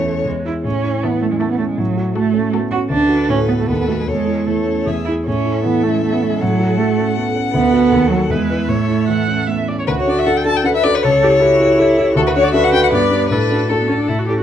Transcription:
Already playing: E2 E3 A3 C#4 E4 A4 C#5
0.06 A4
0.25 E2 E3 G#3
0.45 E4 G#4
0.64 A2 C#4
0.83 E4
1.03 E3 B3 E4 A4
1.21 A3 C#4
1.31 G#3
1.39 A3 B3 E4 A4
1.50 B3
1.58 A3 C#4
1.68 G#3
1.77 A2 F#3
1.97 F#4
2.15 A3 F#4 A4
2.34 C#4
2.53 B3 F#4 A4
2.71 C#4 F#4
2.90 D2 D4 A4 B4
3.09 F#4
3.29 A2 C#4
3.47 B3
3.58 A3
3.68 D#2 B3 A4 B4
3.79 B3
3.87 A3 F#4 A4
3.99 G#3
4.07 E2 G#3 A4 C#5
4.27 E4
4.46 E3 A3 A4 C#5
4.67 C#4
4.86 E2 G#4 E5
5.05 E4 G#4
5.24 A2 C#4 A4 E5
5.46 E4
5.64 E3 B3
5.83 A3 C#4
5.94 G#3
6.04 A3 B3
6.13 B3
6.22 A3 C#4
6.32 G#3
6.40 A2 F#3 F#5
6.60 F#4
6.77 A3
6.98 C#4
7.17 B3
7.35 C#4
7.52 D2 B3 A4
7.73 F#4 A4
7.92 D#2
8.09 F#3 F#4 A4
8.30 E2 G#3 B4 E5
8.50 E4 B4
8.68 A2 A3 C#5
8.88 E4
9.08 E3 F#5
9.28 C#4
9.47 B3 E5
9.68 C#4 D5
9.79 C#5
9.87 D2 F#4 B4
10.00 C#5
10.07 D4 F#4 A4 D5
10.19 E5
10.26 D4 F#4 A4 F#5
10.37 G5
10.45 D4 F#4 A4 A5
10.57 G5
10.64 D4 F#4 A4 B4 F#5
10.75 E5
10.83 D4 F#4 A4 D5
10.95 B4
11.02 C#2 A4 C#5
11.23 E4 G4 A4
11.40 E4 F#4 G4 A4
11.60 E4 G4 A4
11.78 E4 G4 A4
11.97 E4 G4 A4
12.15 D2 F#4 A4
12.27 B4
12.36 D4 F#4 A4 C#5
12.44 D5
12.54 D4 F#4 A4 B4 E5
12.64 F#5
12.72 D4 F#4 A4 G5
12.83 F#5
12.92 G2 B3 D5
13.11 D4 G4 B4
13.29 A2 D4 A4 B4
13.50 D4 F#4 A4
13.69 A3 D4 F#4 A4
13.80 B3
13.87 C#4 D4 F#4 A4
13.99 D4
14.08 A2 E4
14.19 F#4
14.27 C#4 E4 G4 A4
14.38 F#4

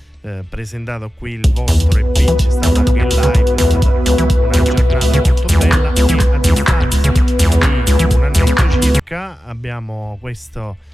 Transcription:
1.44 C#2 B3 F#4 B4, kick, closed hi-hat
1.56 closed hi-hat
1.68 C#2 E2, open hi-hat
1.80 closed hi-hat
1.92 C#2, kick, closed hi-hat
2.15 C#2, open hi-hat
2.27 C#2 E3 B4 E5, closed hi-hat
2.39 kick, closed hi-hat
2.63 C#2 E2, open hi-hat
2.75 C#2, closed hi-hat
2.87 B2, kick, closed hi-hat
2.99 E2
3.11 C#2, open hi-hat
3.23 C#3, closed hi-hat
3.35 C#2, kick, closed hi-hat
3.47 closed hi-hat
3.58 C#2 E2, open hi-hat
3.71 closed hi-hat
3.82 C#2, kick, closed hi-hat
4.06 C#2, open hi-hat
4.18 C#2 E3, closed hi-hat
4.30 kick, closed hi-hat
4.54 C#2 E2, open hi-hat
4.66 C#2, closed hi-hat
4.77 B2, kick, closed hi-hat
4.90 E2
5.01 C#2, open hi-hat
5.14 C#3, closed hi-hat
5.25 C#2 B3 B4, kick, closed hi-hat, shaker
5.37 closed hi-hat
5.49 C#2 E2, open hi-hat, shaker
5.61 closed hi-hat, shaker
5.72 C#2, kick, clap, closed hi-hat, shaker
5.96 C#2, open hi-hat, shaker
6.09 C#2 E3, closed hi-hat, shaker
6.20 kick, clap, closed hi-hat, shaker
6.44 C#2 E2, open hi-hat, shaker
6.56 C#2, closed hi-hat, shaker
6.68 B2, kick, clap, closed hi-hat, shaker
6.80 E2
6.92 C#2, open hi-hat, shaker
7.04 C#3, closed hi-hat, shaker
7.15 C#2, kick, closed hi-hat, shaker
7.28 closed hi-hat
7.39 C#2 E2, open hi-hat, shaker
7.52 closed hi-hat, shaker
7.63 C#2, kick, clap, closed hi-hat, shaker
7.87 C#2, open hi-hat, shaker
7.99 C#2 E3, closed hi-hat, shaker
8.11 kick, closed hi-hat, shaker
8.35 C#2 E2, open hi-hat, shaker
8.47 C#2, closed hi-hat, shaker
8.58 B2, kick, clap, closed hi-hat, shaker
8.71 E2
8.82 C#2, open hi-hat, shaker
8.95 C#3, closed hi-hat, shaker

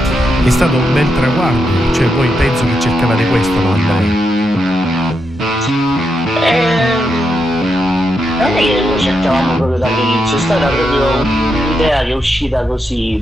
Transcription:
Already playing: G3 C4
0.11 C3 G3 C4
0.26 C4
0.30 G3
0.38 E2 B2
0.42 E3
0.65 E2 B2
0.70 E3
0.79 E3
0.84 B2
0.93 E2 B2 E3
1.09 E3
1.13 B2
1.23 E2 B2 E3
1.38 E3
1.42 B2
1.65 B2 E3
1.77 E2 B2
1.82 E3
2.07 E2 B2
2.11 E3
2.31 E2 B2
2.36 E3
2.46 B2 E3
2.62 E2
3.17 F#2
3.74 E2
4.00 G#2
4.56 F#2
4.85 E2
5.11 E2
5.40 A2
5.68 C#3
5.96 E2
6.25 A2
6.53 E3
6.80 B2
7.08 E2
7.62 F#2
8.17 E2
8.45 G#2
9.01 F#2
9.30 E2
9.58 E2
9.85 A2
10.39 E2
10.68 B2
11.24 A2
11.51 E2

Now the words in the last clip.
È stato un bel traguardo, cioè voi penso che cercavate questo, no Andrea? Ehm, non è che lo cercavamo proprio dall'inizio, è stata proprio un'idea che è uscita così